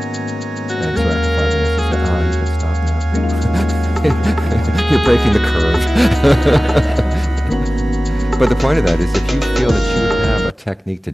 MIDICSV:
0, 0, Header, 1, 8, 480
1, 0, Start_track
1, 0, Key_signature, -6, "minor"
1, 0, Tempo, 545455
1, 847, Time_signature, 4, 2, 24, 8
1, 9242, End_track
2, 0, Start_track
2, 0, Title_t, "Accordion"
2, 0, Program_c, 0, 21
2, 0, Note_on_c, 0, 54, 69
2, 0, Note_on_c, 0, 56, 75
2, 0, Note_on_c, 0, 73, 69
2, 0, Note_on_c, 0, 80, 80
2, 0, Note_on_c, 0, 82, 67
2, 812, Note_off_c, 0, 80, 0
2, 828, Note_off_c, 0, 56, 0
2, 828, Note_off_c, 0, 82, 0
2, 848, Note_on_c, 0, 77, 66
2, 848, Note_on_c, 0, 80, 85
2, 4412, Note_off_c, 0, 73, 0
2, 4412, Note_off_c, 0, 77, 0
2, 4413, Note_off_c, 0, 80, 0
2, 4447, Note_on_c, 0, 75, 66
2, 4447, Note_on_c, 0, 78, 69
2, 4447, Note_on_c, 0, 83, 83
2, 6586, Note_off_c, 0, 75, 0
2, 6586, Note_off_c, 0, 78, 0
2, 6607, Note_on_c, 0, 82, 72
2, 6608, Note_on_c, 0, 73, 70
2, 8492, Note_off_c, 0, 54, 0
2, 8492, Note_off_c, 0, 83, 0
2, 8508, Note_off_c, 0, 73, 0
2, 8508, Note_off_c, 0, 82, 0
2, 8529, Note_on_c, 0, 54, 81
2, 8529, Note_on_c, 0, 61, 72
2, 8529, Note_on_c, 0, 63, 73
2, 8529, Note_on_c, 0, 68, 84
2, 8529, Note_on_c, 0, 77, 70
2, 9242, Note_off_c, 0, 54, 0
2, 9242, Note_off_c, 0, 61, 0
2, 9242, Note_off_c, 0, 63, 0
2, 9242, Note_off_c, 0, 68, 0
2, 9242, Note_off_c, 0, 77, 0
2, 9242, End_track
3, 0, Start_track
3, 0, Title_t, "Alto saxophone"
3, 0, Program_c, 1, 65
3, 612, Note_on_c, 1, 66, 91
3, 851, Note_on_c, 1, 70, 116
3, 865, Note_off_c, 1, 66, 0
3, 1572, Note_on_c, 1, 68, 91
3, 1585, Note_off_c, 1, 70, 0
3, 1696, Note_on_c, 1, 66, 81
3, 1709, Note_off_c, 1, 68, 0
3, 2174, Note_off_c, 1, 66, 0
3, 4212, Note_on_c, 1, 68, 109
3, 4692, Note_on_c, 1, 66, 102
3, 4705, Note_off_c, 1, 68, 0
3, 5173, Note_on_c, 1, 64, 87
3, 5186, Note_off_c, 1, 66, 0
3, 5412, Note_on_c, 1, 63, 86
3, 5425, Note_off_c, 1, 64, 0
3, 6370, Note_off_c, 1, 63, 0
3, 8294, Note_on_c, 1, 66, 94
3, 8473, Note_on_c, 1, 73, 82
3, 8486, Note_off_c, 1, 66, 0
3, 8533, Note_on_c, 1, 70, 121
3, 8546, Note_off_c, 1, 73, 0
3, 9242, Note_off_c, 1, 70, 0
3, 9242, End_track
4, 0, Start_track
4, 0, Title_t, "Synth stab"
4, 0, Program_c, 2, 62
4, 8525, Note_on_c, 2, 63, 95
4, 8526, Note_on_c, 2, 65, 86
4, 8528, Note_on_c, 2, 66, 83
4, 8529, Note_on_c, 2, 68, 88
4, 8531, Note_on_c, 2, 73, 105
4, 8861, Note_off_c, 2, 63, 0
4, 8862, Note_off_c, 2, 65, 0
4, 8863, Note_off_c, 2, 66, 0
4, 8863, Note_off_c, 2, 68, 0
4, 8864, Note_off_c, 2, 73, 0
4, 8890, Note_on_c, 2, 63, 76
4, 8891, Note_on_c, 2, 65, 72
4, 8892, Note_on_c, 2, 66, 66
4, 8894, Note_on_c, 2, 68, 66
4, 8895, Note_on_c, 2, 73, 84
4, 9219, Note_off_c, 2, 63, 0
4, 9219, Note_off_c, 2, 65, 0
4, 9220, Note_off_c, 2, 66, 0
4, 9221, Note_off_c, 2, 68, 0
4, 9221, Note_off_c, 2, 73, 0
4, 9242, End_track
5, 0, Start_track
5, 0, Title_t, "Synth keys"
5, 0, Program_c, 3, 88
5, 0, Control_c, 3, 64, 127
5, 0, Note_on_c, 3, 44, 76
5, 0, Note_on_c, 3, 51, 73
5, 0, Note_on_c, 3, 58, 73
5, 0, Note_on_c, 3, 59, 75
5, 0, Note_on_c, 3, 61, 72
5, 0, Note_on_c, 3, 66, 89
5, 802, Note_off_c, 3, 44, 0
5, 807, Note_off_c, 3, 51, 0
5, 811, Note_off_c, 3, 58, 0
5, 815, Note_off_c, 3, 59, 0
5, 819, Note_off_c, 3, 61, 0
5, 823, Note_off_c, 3, 66, 0
5, 827, Note_on_c, 3, 54, 66
5, 838, Note_on_c, 3, 56, 60
5, 849, Note_on_c, 3, 58, 61
5, 857, Control_c, 3, 64, 0
5, 859, Note_on_c, 3, 61, 63
5, 870, Note_on_c, 3, 77, 71
5, 1023, Control_c, 3, 64, 127
5, 2722, Note_off_c, 3, 54, 0
5, 2727, Note_off_c, 3, 56, 0
5, 2733, Note_off_c, 3, 58, 0
5, 2738, Note_off_c, 3, 61, 0
5, 2743, Note_off_c, 3, 77, 0
5, 2747, Note_on_c, 3, 54, 79
5, 2757, Note_on_c, 3, 56, 74
5, 2768, Note_on_c, 3, 58, 76
5, 2779, Note_on_c, 3, 61, 74
5, 2789, Note_on_c, 3, 63, 70
5, 2838, Note_off_c, 3, 63, 0
5, 2846, Note_on_c, 3, 65, 86
5, 4403, Note_off_c, 3, 54, 0
5, 4409, Note_off_c, 3, 56, 0
5, 4414, Note_off_c, 3, 58, 0
5, 4420, Note_off_c, 3, 61, 0
5, 4427, Note_on_c, 3, 52, 64
5, 4438, Note_on_c, 3, 56, 55
5, 4448, Note_on_c, 3, 59, 60
5, 4454, Note_off_c, 3, 65, 0
5, 4459, Note_on_c, 3, 63, 57
5, 4461, Control_c, 3, 64, 0
5, 4469, Note_on_c, 3, 66, 67
5, 4608, Control_c, 3, 64, 127
5, 6322, Note_off_c, 3, 52, 0
5, 6327, Note_off_c, 3, 56, 0
5, 6333, Note_off_c, 3, 59, 0
5, 6338, Note_off_c, 3, 63, 0
5, 6343, Note_off_c, 3, 66, 0
5, 6587, Note_on_c, 3, 51, 81
5, 6597, Note_on_c, 3, 58, 72
5, 6608, Note_on_c, 3, 59, 73
5, 6619, Control_c, 3, 64, 0
5, 6619, Note_on_c, 3, 61, 72
5, 6629, Note_on_c, 3, 66, 89
5, 6760, Control_c, 3, 64, 127
5, 7778, Note_off_c, 3, 58, 0
5, 7784, Note_off_c, 3, 59, 0
5, 7789, Note_off_c, 3, 61, 0
5, 7795, Note_off_c, 3, 66, 0
5, 8174, Note_on_c, 3, 71, 66
5, 8180, Note_on_c, 3, 63, 56
5, 8243, Note_off_c, 3, 51, 0
5, 8283, Note_off_c, 3, 71, 0
5, 8286, Note_off_c, 3, 63, 0
5, 8289, Note_on_c, 3, 70, 67
5, 8294, Note_on_c, 3, 61, 58
5, 8407, Note_off_c, 3, 70, 0
5, 8410, Note_off_c, 3, 61, 0
5, 8414, Note_on_c, 3, 68, 66
5, 8419, Note_on_c, 3, 59, 54
5, 8508, Note_on_c, 3, 39, 72
5, 8517, Note_on_c, 3, 54, 64
5, 8525, Note_on_c, 3, 56, 65
5, 8534, Note_on_c, 3, 58, 65
5, 8537, Control_c, 3, 64, 0
5, 8542, Note_on_c, 3, 61, 65
5, 8550, Note_on_c, 3, 77, 78
5, 8641, Note_off_c, 3, 68, 0
5, 8644, Note_off_c, 3, 59, 0
5, 8675, Control_c, 3, 64, 127
5, 9242, Note_off_c, 3, 39, 0
5, 9242, Note_off_c, 3, 54, 0
5, 9242, Note_off_c, 3, 56, 0
5, 9242, Note_off_c, 3, 58, 0
5, 9242, Note_off_c, 3, 61, 0
5, 9242, Note_off_c, 3, 77, 0
5, 9242, End_track
6, 0, Start_track
6, 0, Title_t, "Sub bass"
6, 0, Program_c, 4, 38
6, 847, Note_on_c, 4, 39, 82
6, 4412, Note_off_c, 4, 39, 0
6, 4448, Note_on_c, 4, 37, 87
6, 6572, Note_off_c, 4, 37, 0
6, 6608, Note_on_c, 4, 32, 82
6, 8492, Note_off_c, 4, 32, 0
6, 9242, End_track
7, 0, Start_track
7, 0, Title_t, "Impact"
7, 0, Program_c, 5, 103
7, 8528, Note_on_c, 5, 60, 85
7, 9242, Note_off_c, 5, 60, 0
7, 9242, End_track
8, 0, Start_track
8, 0, Title_t, "Drums"
8, 13, Note_on_c, 9, 82, 44
8, 101, Note_off_c, 9, 82, 0
8, 123, Note_on_c, 9, 82, 84
8, 211, Note_off_c, 9, 82, 0
8, 245, Note_on_c, 9, 82, 61
8, 333, Note_off_c, 9, 82, 0
8, 363, Note_on_c, 9, 82, 83
8, 451, Note_off_c, 9, 82, 0
8, 495, Note_on_c, 9, 82, 48
8, 583, Note_off_c, 9, 82, 0
8, 604, Note_on_c, 9, 82, 86
8, 692, Note_off_c, 9, 82, 0
8, 725, Note_on_c, 9, 82, 61
8, 813, Note_off_c, 9, 82, 0
8, 848, Note_on_c, 9, 82, 70
8, 936, Note_off_c, 9, 82, 0
8, 977, Note_on_c, 9, 82, 56
8, 1065, Note_off_c, 9, 82, 0
8, 1085, Note_on_c, 9, 82, 91
8, 1173, Note_off_c, 9, 82, 0
8, 1217, Note_on_c, 9, 82, 55
8, 1305, Note_off_c, 9, 82, 0
8, 1327, Note_on_c, 9, 82, 81
8, 1415, Note_off_c, 9, 82, 0
8, 1453, Note_on_c, 9, 82, 58
8, 1541, Note_off_c, 9, 82, 0
8, 1568, Note_on_c, 9, 82, 96
8, 1656, Note_off_c, 9, 82, 0
8, 1695, Note_on_c, 9, 82, 50
8, 1783, Note_off_c, 9, 82, 0
8, 1809, Note_on_c, 9, 82, 62
8, 1897, Note_off_c, 9, 82, 0
8, 2044, Note_on_c, 9, 82, 87
8, 2132, Note_off_c, 9, 82, 0
8, 2166, Note_on_c, 9, 82, 61
8, 2254, Note_off_c, 9, 82, 0
8, 2285, Note_on_c, 9, 82, 77
8, 2373, Note_off_c, 9, 82, 0
8, 2417, Note_on_c, 9, 82, 49
8, 2505, Note_off_c, 9, 82, 0
8, 2525, Note_on_c, 9, 82, 88
8, 2613, Note_off_c, 9, 82, 0
8, 2646, Note_on_c, 9, 82, 57
8, 2734, Note_off_c, 9, 82, 0
8, 2768, Note_on_c, 9, 82, 75
8, 2856, Note_off_c, 9, 82, 0
8, 2897, Note_on_c, 9, 82, 56
8, 2985, Note_off_c, 9, 82, 0
8, 3005, Note_on_c, 9, 82, 94
8, 3093, Note_off_c, 9, 82, 0
8, 3137, Note_on_c, 9, 82, 55
8, 3225, Note_off_c, 9, 82, 0
8, 3247, Note_on_c, 9, 82, 79
8, 3335, Note_off_c, 9, 82, 0
8, 3373, Note_on_c, 9, 82, 55
8, 3461, Note_off_c, 9, 82, 0
8, 3487, Note_on_c, 9, 37, 89
8, 3487, Note_on_c, 9, 82, 101
8, 3575, Note_off_c, 9, 37, 0
8, 3575, Note_off_c, 9, 82, 0
8, 3611, Note_on_c, 9, 37, 94
8, 3614, Note_on_c, 9, 82, 47
8, 3699, Note_off_c, 9, 37, 0
8, 3702, Note_off_c, 9, 82, 0
8, 3727, Note_on_c, 9, 82, 65
8, 3815, Note_off_c, 9, 82, 0
8, 3851, Note_on_c, 9, 37, 87
8, 3939, Note_off_c, 9, 37, 0
8, 3963, Note_on_c, 9, 82, 86
8, 4051, Note_off_c, 9, 82, 0
8, 4085, Note_on_c, 9, 82, 61
8, 4173, Note_off_c, 9, 82, 0
8, 4204, Note_on_c, 9, 82, 81
8, 4292, Note_off_c, 9, 82, 0
8, 4336, Note_on_c, 9, 82, 50
8, 4424, Note_off_c, 9, 82, 0
8, 4446, Note_on_c, 9, 82, 83
8, 4451, Note_on_c, 9, 37, 93
8, 4534, Note_off_c, 9, 82, 0
8, 4539, Note_off_c, 9, 37, 0
8, 4566, Note_on_c, 9, 82, 57
8, 4654, Note_off_c, 9, 82, 0
8, 4688, Note_on_c, 9, 82, 71
8, 4776, Note_off_c, 9, 82, 0
8, 4817, Note_on_c, 9, 82, 55
8, 4905, Note_off_c, 9, 82, 0
8, 4925, Note_on_c, 9, 82, 93
8, 5013, Note_off_c, 9, 82, 0
8, 5053, Note_on_c, 9, 37, 92
8, 5057, Note_on_c, 9, 82, 56
8, 5141, Note_off_c, 9, 37, 0
8, 5145, Note_off_c, 9, 82, 0
8, 5167, Note_on_c, 9, 82, 79
8, 5255, Note_off_c, 9, 82, 0
8, 5293, Note_on_c, 9, 82, 55
8, 5381, Note_off_c, 9, 82, 0
8, 5408, Note_on_c, 9, 82, 100
8, 5496, Note_off_c, 9, 82, 0
8, 5535, Note_on_c, 9, 82, 51
8, 5623, Note_off_c, 9, 82, 0
8, 5648, Note_on_c, 9, 82, 64
8, 5736, Note_off_c, 9, 82, 0
8, 5772, Note_on_c, 9, 37, 88
8, 5860, Note_off_c, 9, 37, 0
8, 5884, Note_on_c, 9, 82, 81
8, 5889, Note_on_c, 9, 37, 86
8, 5972, Note_off_c, 9, 82, 0
8, 5977, Note_off_c, 9, 37, 0
8, 6006, Note_on_c, 9, 82, 62
8, 6094, Note_off_c, 9, 82, 0
8, 6124, Note_on_c, 9, 82, 81
8, 6212, Note_off_c, 9, 82, 0
8, 6256, Note_on_c, 9, 82, 50
8, 6344, Note_off_c, 9, 82, 0
8, 6365, Note_on_c, 9, 82, 90
8, 6453, Note_off_c, 9, 82, 0
8, 6485, Note_on_c, 9, 82, 58
8, 6573, Note_off_c, 9, 82, 0
8, 6608, Note_on_c, 9, 82, 73
8, 6696, Note_off_c, 9, 82, 0
8, 6737, Note_on_c, 9, 82, 55
8, 6825, Note_off_c, 9, 82, 0
8, 6845, Note_on_c, 9, 82, 94
8, 6933, Note_off_c, 9, 82, 0
8, 6977, Note_on_c, 9, 82, 54
8, 7065, Note_off_c, 9, 82, 0
8, 7087, Note_on_c, 9, 82, 80
8, 7175, Note_off_c, 9, 82, 0
8, 7212, Note_on_c, 9, 82, 57
8, 7300, Note_off_c, 9, 82, 0
8, 7327, Note_on_c, 9, 37, 89
8, 7327, Note_on_c, 9, 82, 98
8, 7415, Note_off_c, 9, 37, 0
8, 7415, Note_off_c, 9, 82, 0
8, 7451, Note_on_c, 9, 37, 94
8, 7454, Note_on_c, 9, 82, 52
8, 7539, Note_off_c, 9, 37, 0
8, 7542, Note_off_c, 9, 82, 0
8, 7567, Note_on_c, 9, 38, 54
8, 7567, Note_on_c, 9, 82, 66
8, 7655, Note_off_c, 9, 38, 0
8, 7655, Note_off_c, 9, 82, 0
8, 7694, Note_on_c, 9, 82, 47
8, 7782, Note_off_c, 9, 82, 0
8, 7804, Note_on_c, 9, 82, 85
8, 7808, Note_on_c, 9, 38, 66
8, 7892, Note_off_c, 9, 82, 0
8, 7896, Note_off_c, 9, 38, 0
8, 7925, Note_on_c, 9, 82, 61
8, 8013, Note_off_c, 9, 82, 0
8, 8044, Note_on_c, 9, 82, 82
8, 8048, Note_on_c, 9, 38, 76
8, 8132, Note_off_c, 9, 82, 0
8, 8136, Note_off_c, 9, 38, 0
8, 8173, Note_on_c, 9, 38, 71
8, 8176, Note_on_c, 9, 82, 49
8, 8261, Note_off_c, 9, 38, 0
8, 8264, Note_off_c, 9, 82, 0
8, 8285, Note_on_c, 9, 82, 88
8, 8287, Note_on_c, 9, 38, 90
8, 8373, Note_off_c, 9, 82, 0
8, 8375, Note_off_c, 9, 38, 0
8, 8406, Note_on_c, 9, 82, 57
8, 8413, Note_on_c, 9, 38, 84
8, 8494, Note_off_c, 9, 82, 0
8, 8501, Note_off_c, 9, 38, 0
8, 8528, Note_on_c, 9, 36, 116
8, 8528, Note_on_c, 9, 49, 91
8, 8528, Note_on_c, 9, 82, 78
8, 8529, Note_on_c, 9, 64, 72
8, 8616, Note_off_c, 9, 36, 0
8, 8616, Note_off_c, 9, 49, 0
8, 8616, Note_off_c, 9, 82, 0
8, 8617, Note_off_c, 9, 64, 0
8, 8657, Note_on_c, 9, 82, 60
8, 8745, Note_off_c, 9, 82, 0
8, 8765, Note_on_c, 9, 82, 94
8, 8768, Note_on_c, 9, 63, 74
8, 8853, Note_off_c, 9, 82, 0
8, 8856, Note_off_c, 9, 63, 0
8, 8893, Note_on_c, 9, 37, 95
8, 8897, Note_on_c, 9, 82, 56
8, 8981, Note_off_c, 9, 37, 0
8, 8985, Note_off_c, 9, 82, 0
8, 9007, Note_on_c, 9, 82, 86
8, 9009, Note_on_c, 9, 36, 88
8, 9009, Note_on_c, 9, 64, 77
8, 9095, Note_off_c, 9, 82, 0
8, 9097, Note_off_c, 9, 36, 0
8, 9097, Note_off_c, 9, 64, 0
8, 9133, Note_on_c, 9, 63, 68
8, 9134, Note_on_c, 9, 82, 57
8, 9221, Note_off_c, 9, 63, 0
8, 9222, Note_off_c, 9, 82, 0
8, 9242, End_track
0, 0, End_of_file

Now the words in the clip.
And so after five minutes, they said, Ah, you can stop now. You're breaking the curve. but the point of that is if you feel that you have a technique to